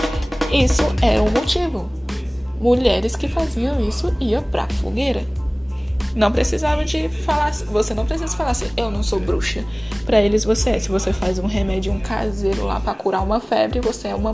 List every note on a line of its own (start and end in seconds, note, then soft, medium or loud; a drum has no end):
0.00 0.49 E1 loud
0.00 snare loud
0.00 closed hi-hat medium
0.13 snare soft
0.22 closed hi-hat medium
0.32 snare medium
0.41 snare loud
0.41 closed hi-hat medium
0.51 0.59 B1 loud
0.60 0.79 E1 loud
0.60 kick loud
0.60 open hi-hat medium
0.70 snare medium
0.79 0.99 C2 loud
0.79 snare loud
0.79 closed hi-hat medium
0.89 closed hi-hat soft
0.98 1.34 A1 loud
0.98 kick medium
0.98 closed hi-hat medium
1.07 snare soft
1.17 snare soft
1.17 closed hi-hat medium
1.26 snare soft
1.36 snare loud
1.36 closed hi-hat medium
1.45 closed hi-hat soft
1.55 7.56 C2 medium
7.58 12.87 A1 medium